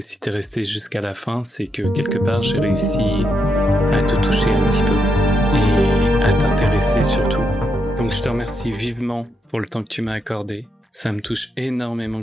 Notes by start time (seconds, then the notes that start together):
1.84 G1 G2 G3 A#4
1.96 D3
2.08 G3
2.21 G2
2.26 D3
2.33 G2
2.45 C3
2.57 D3 D#5
2.70 G2
2.79 G3 A#3 A5
2.94 C3
3.07 G2
3.19 A#2
3.24 D#5
3.31 G2 D5 G5
3.43 D3
3.56 G3
3.68 G2
3.80 G2 A#4
3.93 C3
4.05 D3
4.17 G2
4.29 G3 A4
4.42 C3
4.54 G2
4.66 A#2
4.79 G2
4.91 D3
5.03 G3
5.16 G2
5.28 G2
5.40 C3
5.53 D3
5.65 G2
5.77 G3 G4 A#4
5.89 C3 A4
6.02 G2
6.14 A#2 A#4
6.26 G2 G4
6.39 D3
6.51 G3 A4 D#5
6.63 G2 A#4
6.75 G2 D5
6.88 C3 D5
7.00 D3 C5 G5
7.12 G2
7.25 G3 G4
7.37 C3 A4
7.49 G2
7.61 A#2 A#4
7.74 G2 G4 A#4
7.86 D3
7.98 G3 A4
8.11 G2 A#4
8.23 G2
8.35 C3 D5
8.48 D3 G5
8.60 G2
8.72 G3 G4
8.84 C3 A4
8.97 D3
9.09 G2 D5
9.21 G3 G4
9.34 G2
9.46 F3 G5
9.58 G2 A4